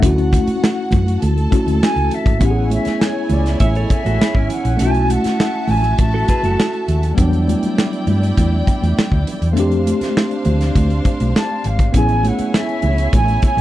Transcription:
0.00 D2 A3 C#4 E4 F#4 F#5, kick, closed hi-hat, low conga
0.06 F#4
0.18 closed hi-hat
0.32 kick, closed hi-hat, high conga
0.47 muted fingered electric bass stroke, closed hi-hat, high conga
0.62 snare, muted conga
0.91 F#2, kick, closed hi-hat, muted conga, high conga, low conga
1.08 closed hi-hat
1.22 D2 A4 A5, closed hi-hat, high conga
1.38 closed hi-hat
1.51 A3 C#4 E4 F#4, kick, closed hi-hat
1.66 D2, closed hi-hat, high conga
1.81 G#5, snare, muted conga
1.96 C#2, closed hi-hat
2.11 E5, closed hi-hat, muted conga, low conga
2.26 G#1, kick, closed hi-hat
2.38 A1 B3 C#4 E4 G#5, kick, closed hi-hat, muted conga, low conga
2.42 G4 C#5 F#5
2.51 G#4
2.70 E5, closed hi-hat, muted conga, high conga
2.85 muted fingered electric bass stroke, snare, closed hi-hat, high conga
3.01 C#5, snare
3.30 C#2 D5, closed hi-hat, muted conga, high conga, low conga
3.46 snare, closed hi-hat
3.60 A1 C#5 E5, kick, closed hi-hat, muted conga, high conga
3.75 A4 C#5, closed hi-hat
3.84 D#5
3.90 E5, kick, closed hi-hat, muted conga
4.05 A1 F#4 A4, closed hi-hat, high conga
4.19 E4 G#4, snare, muted conga
4.35 G#1 C#4 E4, kick
4.50 F#5, closed hi-hat, muted conga, low conga
4.65 A#1, closed hi-hat
4.77 B1 A3 C#4 D#4 F#4 E5 G#5 A5, closed hi-hat, muted conga, low conga
4.82 F#4
4.87 E4
4.95 closed hi-hat
5.08 F#5, closed hi-hat, muted conga, high conga
5.24 muted fingered electric bass stroke, snare, closed hi-hat, high conga
5.40 snare
5.68 A1 G#5, open hi-hat, muted conga, high conga, low conga
5.84 closed hi-hat
5.98 A1 A5, kick, closed hi-hat, muted conga, high conga
6.14 F#4 A4
6.28 G#4 B4, kick, closed hi-hat, muted conga
6.43 F#1 F#4 A4, closed hi-hat, high conga
6.60 snare
6.73 closed hi-hat
6.88 D#2, closed hi-hat, muted conga, low conga
7.03 closed hi-hat
7.15 E2 G3 B3 D4 E4 D5 G5, kick, closed hi-hat, muted conga, low conga
7.21 F#3
7.33 closed hi-hat
7.48 closed hi-hat, muted conga, high conga
7.63 muted fingered electric bass stroke, closed hi-hat, high conga
7.78 snare, muted conga
7.93 closed hi-hat
8.07 G2, closed hi-hat, high conga, low conga
8.23 closed hi-hat
8.37 E2, kick, closed hi-hat, muted conga, high conga
8.67 kick, closed hi-hat, muted conga
8.82 E2, closed hi-hat, high conga
8.97 muted fingered electric bass stroke, snare, muted conga
9.12 D2, kick
9.27 closed hi-hat, muted conga, low conga
9.42 E2, closed hi-hat
9.53 F2 A3 C4 D4 C5 F5, closed hi-hat, low conga
9.60 G4
9.72 closed hi-hat
9.86 closed hi-hat, high conga
10.01 muted fingered electric bass stroke, snare, closed hi-hat, high conga
10.17 snare
10.31 closed hi-hat
10.45 D2, closed hi-hat, muted conga, high conga, low conga
10.61 snare, closed hi-hat
10.75 D2, kick, closed hi-hat, high conga
10.90 closed hi-hat
11.05 kick, closed hi-hat, muted conga
11.20 B1, closed hi-hat, high conga
11.35 A5, snare, muted conga
11.64 G#1 F5, closed hi-hat, muted conga, low conga
11.79 kick, closed hi-hat
11.92 A1 B3 C#4 E4 C#5 G#5, kick, closed hi-hat, low conga
11.98 G#4
12.09 closed hi-hat
12.23 F#5, closed hi-hat, muted conga, high conga
12.39 muted fingered electric bass stroke, closed hi-hat, high conga
12.53 E5, snare, muted conga
12.69 closed hi-hat
12.82 C#2, closed hi-hat, high conga, low conga
12.98 closed hi-hat
13.13 A1 G#5, kick, closed hi-hat, high conga
13.28 closed hi-hat
13.42 G#5, kick, closed hi-hat, muted conga
13.57 A1

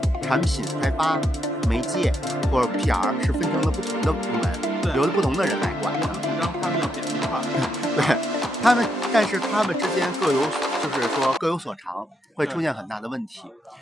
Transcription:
Already playing: D3 C4 F4 E5, riser
0.03 kick, closed hi-hat
0.14 F4 F5
0.21 D1 D3 C4 D4 F4 C5 E5, closed hi-hat
0.25 E5
0.34 E4 E5
0.43 kick, closed hi-hat
0.54 closed hi-hat
0.63 closed hi-hat
0.67 closed hi-hat
0.70 closed hi-hat
0.74 D1 D3 D4 F4 C5 E5
0.81 D3 C4 D4 E4 F4 C5 E5, kick, closed hi-hat
1.03 closed hi-hat
1.14 E4 E5
1.23 kick, closed hi-hat
1.34 closed hi-hat
1.43 D1 D3 D4 F4 C5 D5 E5, closed hi-hat
1.63 kick, closed hi-hat
1.74 D1 D3 D4 E4 F4 C5 E5
1.83 closed hi-hat
1.94 D4 D5
2.03 D2 D3, kick, closed hi-hat
2.14 closed hi-hat
2.22 D1 D3 C4 D4 F4 C5 E5 F5, closed hi-hat
2.27 closed hi-hat
2.30 closed hi-hat
2.41 G3 A#3 D4 F4 A4 A#4 D5 A5, kick, closed hi-hat
2.45 A#3
2.63 closed hi-hat
2.74 D4 D5
2.83 kick, closed hi-hat
2.94 closed hi-hat
3.03 G1 G3 C4 D4 A4 A#4 C5 E5, closed hi-hat
3.23 kick, closed hi-hat
3.34 D4 D5
3.41 G1 G3 A#3 D4 F4 A4 A#4 F5 A5, closed hi-hat
3.54 C4 C5
3.63 kick, closed hi-hat
3.74 closed hi-hat
3.83 closed hi-hat
3.87 closed hi-hat
3.90 closed hi-hat
3.94 G1 G3 D4 A4 A#4 F5
4.01 G3 D4 F4 A4 A#4 F5 A5, kick, closed hi-hat
4.05 A#3
4.23 closed hi-hat
4.34 F4 F5
4.43 kick, closed hi-hat
4.54 closed hi-hat
4.63 G1 G3 D4 E4 A4 A#4 E5 F5, closed hi-hat
4.83 kick, closed hi-hat
4.94 G1 G3 D4 F4 A4 A#4 F5
5.03 G1 G3 D4 A4 A#4 A5, closed hi-hat
5.14 G4 G5
5.23 kick, closed hi-hat
5.34 closed hi-hat
5.42 G2 G3 D4 F4 A4 A#4 G5, closed hi-hat
5.47 closed hi-hat
5.50 closed hi-hat
5.61 D3 C4 D4 F4 E5 F5, kick, clap, closed hi-hat
5.65 E5
5.83 closed hi-hat
5.94 F4 F5
6.03 kick, clap, closed hi-hat
6.14 closed hi-hat
6.23 D3 D4 E4 F4 C5 D5 E5, closed hi-hat
6.43 kick, clap, closed hi-hat
6.54 F4 F5
6.61 D3 C4 D4 F4 C5 E5, closed hi-hat
6.65 E5
6.74 E4 E5
6.83 kick, clap, closed hi-hat
6.94 closed hi-hat
7.03 closed hi-hat
7.07 closed hi-hat
7.10 closed hi-hat
7.14 D3 D4 F4 C5 E5
7.21 D3 C4 E4 F4 E5, kick, clap, closed hi-hat
7.43 closed hi-hat
7.54 E4 E5
7.63 kick, clap, closed hi-hat
7.74 closed hi-hat
7.83 D3 D4 F4 C5 D5 E5, closed hi-hat
8.03 kick, clap, closed hi-hat
8.14 D3 D4 E4 F4 C5 E5
8.23 closed hi-hat
8.34 D4 D5
8.43 D2 D3 D4 F4 E5, kick, clap, closed hi-hat
8.54 closed hi-hat
8.62 D3 C4 D4 F4 C5 E5 F5, closed hi-hat
8.67 closed hi-hat
8.70 closed hi-hat
8.81 G3 D4 F4 A4 D5, kick, clap, closed hi-hat
8.85 C5
9.03 clap, closed hi-hat
9.14 D4 D5
9.23 kick, clap, closed hi-hat
9.34 closed hi-hat
9.43 G3 C4 D4 A4 C5 E5, clap, closed hi-hat
9.63 kick, clap, closed hi-hat
9.74 D4 D5
9.81 G3 D4 F4 A4 C5 F5, clap, closed hi-hat
9.85 C5
9.94 C4 C5
10.03 kick, clap, closed hi-hat
10.14 closed hi-hat
10.23 clap, closed hi-hat
10.27 closed hi-hat
10.30 closed hi-hat
10.34 G1 G3 D4 A4 C5 F5
10.41 G3 D4 F4 A4 C5 F5, kick, clap, closed hi-hat
10.45 D5
10.54 clap
10.63 clap, closed hi-hat
10.74 F4 F5, clap
10.83 kick, clap, closed hi-hat
10.94 clap, closed hi-hat
11.03 G3 D4 E4 A4 C5 E5 F5, clap, closed hi-hat
11.14 clap
11.23 kick, clap, closed hi-hat, swell
11.34 G3 D4 F4 A4 C5 F5, clap

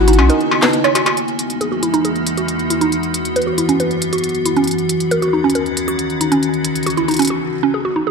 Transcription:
Already playing: G#1 B3 D#4 F#4 G#5
0.08 D#4, closed hi-hat
0.13 closed hi-hat
0.19 B1 C#4, struck metal
0.28 D#4 A#4, closed hi-hat
0.41 closed hi-hat
0.51 struck metal
0.62 B4, snare, closed hi-hat, struck metal
0.73 closed hi-hat
0.84 C#5, closed hi-hat, struck metal
0.95 F#4, closed hi-hat, struck metal
1.06 F#4, closed hi-hat, struck metal
1.17 E2 E3 G#3 A#3 D#4 F#4, closed hi-hat
1.28 closed hi-hat
1.39 closed hi-hat
1.50 closed hi-hat
1.61 G#4, closed hi-hat
1.72 F#4
1.83 E4, closed hi-hat
1.94 D#4, closed hi-hat
2.05 G#4, closed hi-hat
2.16 closed hi-hat
2.27 closed hi-hat
2.37 F#4, closed hi-hat
2.48 closed hi-hat
2.59 closed hi-hat
2.70 E4, closed hi-hat
2.81 D#4, closed hi-hat
2.92 F#2 B3, closed hi-hat
3.03 closed hi-hat
3.14 closed hi-hat
3.25 closed hi-hat
3.36 B4, closed hi-hat
3.42 closed hi-hat
3.47 F#4
3.58 E4, closed hi-hat
3.69 C#4, closed hi-hat
3.80 B4, closed hi-hat
3.91 closed hi-hat
4.02 closed hi-hat
4.13 F#4, closed hi-hat
4.18 closed hi-hat
4.24 closed hi-hat
4.29 closed hi-hat
4.35 closed hi-hat
4.46 E4, closed hi-hat
4.56 C#4, closed hi-hat
4.64 D#2, closed hi-hat
4.67 D#3 C#4, closed hi-hat
4.71 closed hi-hat
4.78 closed hi-hat
4.89 closed hi-hat
5.00 closed hi-hat
5.11 A#4, closed hi-hat
5.22 F#4, closed hi-hat
5.33 D#4
5.44 C#4
5.50 closed hi-hat
5.55 A#4, closed hi-hat
5.66 closed hi-hat
5.77 closed hi-hat
5.88 F#4, closed hi-hat
5.99 closed hi-hat
6.10 closed hi-hat
6.21 D#4, closed hi-hat
6.32 C#4, closed hi-hat
6.43 closed hi-hat
6.54 closed hi-hat
6.65 closed hi-hat
6.75 closed hi-hat
6.83 F#4, closed hi-hat
6.86 closed hi-hat
6.90 closed hi-hat
6.97 E4, closed hi-hat
7.08 D#4, closed hi-hat
7.11 closed hi-hat
7.14 closed hi-hat
7.17 closed hi-hat
7.19 C#4, closed hi-hat
7.22 closed hi-hat
7.25 closed hi-hat
7.27 F#4, closed hi-hat
7.63 C#4
7.74 G#4
7.85 F#4
7.96 D#4
8.07 G#4

